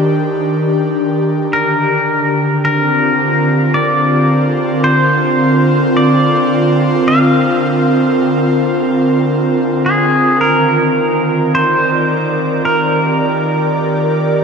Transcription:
Already playing: analog synth pad D#3 D4 G4 A#4
1.53 analog synth pad D3, pedal steel guitar A#4
2.60 analog synth pad C4
2.65 pedal steel guitar A#4
2.80 analog synth pad F4 A#4
3.74 pedal steel guitar D5
4.84 pedal steel guitar C5
5.97 pedal steel guitar D5
7.08 pedal steel guitar F5
9.86 pedal steel guitar G#4
10.41 analog synth pad D#3, pedal steel guitar A#4
11.49 analog synth pad D5
11.55 pedal steel guitar C5
12.65 analog synth pad G4, pedal steel guitar A#4

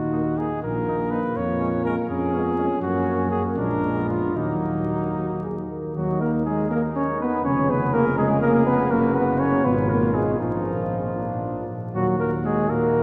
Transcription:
Already playing: tuba D#2, trombone D#4, trumpet F#4
0.12 french horn A#3, trumpet D#4
0.38 french horn A#3, trumpet D#4 G#4
0.62 tuba A#1, trombone A#3, trumpet A#4
0.88 french horn A#3, trumpet D#4
1.11 french horn A#3, trumpet D#4 B4
1.36 tuba F2, trumpet C#5
1.60 french horn G#3, trumpet C#4
1.84 french horn G#3, trumpet C#4 A#4
2.09 tuba F2, trombone C#4, trumpet G#4
2.33 french horn G#3, trombone B3, trumpet C#4
2.58 french horn G#3, trumpet C#4, trombone C#4
2.82 tuba F#2, french horn A#3, trumpet C#4 F#4
3.31 trumpet G#4
3.57 tuba A#1, french horn G#3, trumpet D4 A#4, trombone D4
3.96 trumpet B3
4.09 trumpet F4
4.36 tuba D#2, french horn F#3, trumpet A#3 D#4, trombone F#4
5.16 trombone F#4
5.43 trombone G#4
5.70 trombone A#4
5.95 tuba D#2, trombone D#3, french horn F#3, trumpet D#4 F#4
6.20 french horn A#3, trumpet A#4
6.46 french horn G#3, trumpet G#4
6.70 trombone D#3, french horn A#3, trumpet D#4 A#4
6.96 french horn C#4, trumpet C#5
7.20 french horn B3, trumpet B4
7.44 tuba F1, trombone C#3, french horn C#4, trumpet G#4 C#5
7.70 french horn B3, trumpet B4
7.93 french horn A#3, trumpet A#4
8.18 trombone C#3, french horn G#3, trumpet G#4
8.42 french horn A#3, trumpet A#4
8.66 french horn B3, trumpet B4
8.90 tuba F#1, trombone C#3, french horn A#3, trumpet F#4 A#4
9.15 french horn B3, trumpet B4
9.40 french horn C#4, trumpet C#5
9.64 tuba G#1, trombone B2, french horn B3, trumpet F4 B4
9.89 french horn A#3, trumpet A#4
10.14 french horn G#3, trumpet G#4
10.40 tuba A#1, trombone A#2, french horn F3, trumpet D#4 F4
11.16 trombone A#2, trumpet D4
11.94 tuba D#2, trombone A#2, french horn F#3, trumpet F#4
12.19 french horn A#3, trumpet A#4
12.45 french horn G#3, trumpet G#4
12.70 trombone A#2, french horn A#3, trumpet F#4 A#4

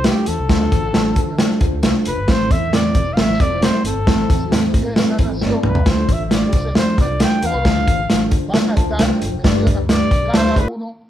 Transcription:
0.04 tine electric piano D4 F4 A4 B4, trumpet G4, snare, closed hi-hat
0.10 tine electric piano C5
0.26 fingered electric bass E2, trumpet A4, closed hi-hat
0.39 fingered electric bass C2
0.48 fingered electric bass D2, tine electric piano D3 D4 F4 A4 C5, kick, snare, closed hi-hat
0.72 fingered electric bass A1, kick, closed hi-hat
0.93 fingered electric bass A1, tine electric piano D4 F4 A4 C5, snare, closed hi-hat
1.16 fingered electric bass D3, kick, closed hi-hat
1.38 tine electric piano D4 F4 A4 C5, snare, closed hi-hat
1.61 fingered electric bass D2, tine electric piano D4 F4 A4 C5, kick, closed hi-hat
1.73 fingered electric bass D2
1.83 fingered electric bass C2, tine electric piano D4 F4 A4 C5, snare, closed hi-hat
2.05 fingered electric bass F1, trumpet B4, closed hi-hat
2.17 fingered electric bass G1
2.28 fingered electric bass A1, tine electric piano A2 C4 E4 A4 C5, trumpet C5, kick, snare, closed hi-hat
2.51 fingered electric bass E2, trumpet E5, kick, closed hi-hat
2.73 tine electric piano C4 E4 A4 C5, trumpet D5, snare, closed hi-hat
2.95 fingered electric bass E1, kick, closed hi-hat
3.14 fingered electric bass A1, tine electric piano C4 E4 A4, trumpet F5, snare
3.18 tine electric piano C5, trumpet E5, closed hi-hat
3.29 snare
3.39 fingered electric bass E1, tine electric piano C4 E4 A4 C5, trumpet D5, kick, closed hi-hat
3.61 tine electric piano C4 E4 A4 C5, trumpet C5, snare, closed hi-hat
3.84 fingered electric bass G1, trumpet A4, closed hi-hat
3.96 fingered electric bass G1
4.06 fingered electric bass A1, tine electric piano A2 C4 E4 A4 C5, kick, snare, closed hi-hat
4.30 fingered electric bass E2, kick, closed hi-hat
4.51 fingered electric bass E2, tine electric piano C4 E4 A4 C5, snare, closed hi-hat
4.74 fingered electric bass A2, kick, closed hi-hat
4.96 tine electric piano C4 E4 A4 B4, snare, closed hi-hat
5.18 fingered electric bass A1, tine electric piano C4 E4 A4 C5, kick, closed hi-hat
5.31 fingered electric bass A1
5.41 fingered electric bass G1, tine electric piano C4 E4 A4 C#5, snare
5.47 tine electric piano D5
5.63 fingered electric bass C2, trumpet B4, mid tom
5.75 floor tom
5.86 fingered electric bass D2, tine electric piano D3 D4 F4 A4 C5, trumpet C5, kick, snare, closed hi-hat
6.09 fingered electric bass A1, trumpet E5, kick, closed hi-hat
6.25 trumpet E5
6.31 tine electric piano D4 F4 A4 C5, trumpet D5, snare, closed hi-hat
6.53 fingered electric bass C2, kick, closed hi-hat
6.75 fingered electric bass F2, tine electric piano D4 F4 A4 C5, trumpet C5, snare, closed hi-hat
6.98 fingered electric bass C2, tine electric piano D4 F4 A4 C5, trumpet D5, kick, closed hi-hat
7.20 tine electric piano D4 F4 A4 C5, trumpet G5, snare, closed hi-hat
7.42 fingered electric bass E2, trumpet F5, closed hi-hat
7.54 fingered electric bass C2
7.65 fingered electric bass D2, tine electric piano D3 D4 F4 A4 C5, kick, snare, closed hi-hat
7.88 fingered electric bass A1, kick, closed hi-hat
8.10 fingered electric bass A1, tine electric piano D4 F4 A4 C5, snare, closed hi-hat
8.31 fingered electric bass D3, kick, closed hi-hat
8.54 tine electric piano D4 F4 A4 C5, snare, closed hi-hat
8.77 fingered electric bass D2, tine electric piano D4 F4 A4 C5 A5, kick, closed hi-hat
8.89 fingered electric bass D2
8.99 fingered electric bass C2, tine electric piano D4 E4 A4 C5 G5, snare, closed hi-hat
9.04 tine electric piano F4
9.22 fingered electric bass G1, closed hi-hat
9.32 fingered electric bass F1
9.44 fingered electric bass G1, tine electric piano G2 D4 G4 B4 D5, kick, snare, closed hi-hat
9.67 fingered electric bass D2, kick, closed hi-hat
9.89 tine electric piano D4 G4 B4 D5, trumpet D5, snare, closed hi-hat
10.11 fingered electric bass B1, kick, closed hi-hat
10.33 fingered electric bass D2, tine electric piano D4 G4 B4 D5, trumpet C5, snare, closed hi-hat
10.46 snare
10.56 fingered electric bass G1, tine electric piano D4 G4 B4 D5, trumpet B4, kick, closed hi-hat

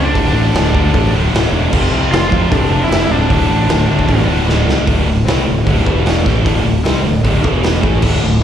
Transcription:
Already playing: fingered electric bass C#2, distorted electric guitar F2 C3 F3 A3 C4 F4, lead electric guitar D4
0.13 fingered electric bass D1, distorted electric guitar D2 A2 D3 A3 F4, kick, open hi-hat
0.32 fingered electric bass A1, distorted electric guitar D2 A2 D3
0.52 fingered electric bass D1, distorted electric guitar D2 A2 D3, open hi-hat
0.56 snare
0.72 distorted electric guitar D2 A2 D3 A3 F4, fingered electric bass D2, kick
0.76 distorted electric guitar D2
0.93 fingered electric bass A1, distorted electric guitar D2 A2 D3, kick, open hi-hat
1.12 fingered electric bass D1, distorted electric guitar D2 A2 D3
1.32 fingered electric bass D1, distorted electric guitar D2 A2 D3, open hi-hat
1.36 snare
1.50 fingered electric bass E1, distorted electric guitar D2 A2 D3
1.72 fingered electric bass F1, distorted electric guitar F2 C3 F3 A3 C4 F4, kick, crash
1.91 fingered electric bass C2, distorted electric guitar F2 C3 F3
2.11 fingered electric bass F1, distorted electric guitar F2 C3 F3, lead electric guitar F4, snare, open hi-hat
2.30 fingered electric bass F2, distorted electric guitar F2 C3 F3 A3 C4 F4, kick
2.50 fingered electric bass C2, distorted electric guitar F2 C3 F3, lead electric guitar D4, kick, open hi-hat
2.69 fingered electric bass F1, distorted electric guitar F2 C3 F3
2.84 lead electric guitar E4
2.89 fingered electric bass F1, distorted electric guitar F2 C3 F3, snare, open hi-hat
3.08 fingered electric bass D1, distorted electric guitar F2 C3 F3
3.12 lead electric guitar D4
3.28 fingered electric bass D1, distorted electric guitar D2 A2 D3, kick, open hi-hat
3.33 distorted electric guitar A3 F4
3.48 fingered electric bass A1, distorted electric guitar D2 A2 D3
3.66 fingered electric bass D1, distorted electric guitar D2 A2 D3, snare, open hi-hat
3.86 distorted electric guitar D2 A2 D3 A3 F4, fingered electric bass D2
3.91 distorted electric guitar D2 A2 D3
3.99 kick
4.06 fingered electric bass A1, distorted electric guitar D2 A2 D3, kick, open hi-hat
4.26 fingered electric bass D1, distorted electric guitar D2 A2 D3
4.45 fingered electric bass D1, distorted electric guitar D2 A2 D3
4.49 snare
4.65 fingered electric bass C2, distorted electric guitar D2 A2 D3
4.69 distorted electric guitar A2 D3, snare
4.85 fingered electric bass D1, distorted electric guitar D2 A2 D3, kick, open hi-hat
5.06 fingered electric bass D1, distorted electric guitar D2 A2
5.24 fingered electric bass C2, distorted electric guitar C3 G3 C4, open hi-hat
5.28 distorted electric guitar C3 G3 C4, snare
5.44 fingered electric bass D1, distorted electric guitar D2 A2
5.49 distorted electric guitar D2 A2
5.64 fingered electric bass D1, distorted electric guitar D2 A2 D3, kick, open hi-hat
5.68 distorted electric guitar D2 A2 D3
5.84 fingered electric bass E1, distorted electric guitar E2 B2 E3, kick
5.88 distorted electric guitar E2 B2 E3
6.06 snare, open hi-hat
6.24 fingered electric bass A1, distorted electric guitar A2 E3 A3, kick, snare
6.42 fingered electric bass D1, distorted electric guitar D2 A2 D3, kick, open hi-hat
6.48 distorted electric guitar D3
6.63 fingered electric bass D1, distorted electric guitar D2 A2
6.67 distorted electric guitar A2
6.83 fingered electric bass C2, distorted electric guitar C3 G3 C4, snare, open hi-hat
6.88 distorted electric guitar C4
7.03 fingered electric bass D1, distorted electric guitar D2 A2
7.23 fingered electric bass D1, distorted electric guitar D2 A2 D3, kick, open hi-hat
7.42 fingered electric bass E1, distorted electric guitar E2 B2 E3, kick
7.63 snare, open hi-hat
7.81 fingered electric bass A1, distorted electric guitar A2 E3 A3, kick
8.02 fingered electric bass D1, distorted electric guitar D2 A2 D3, kick, crash
8.22 fingered electric bass D1, distorted electric guitar D2 A2
8.40 fingered electric bass C2

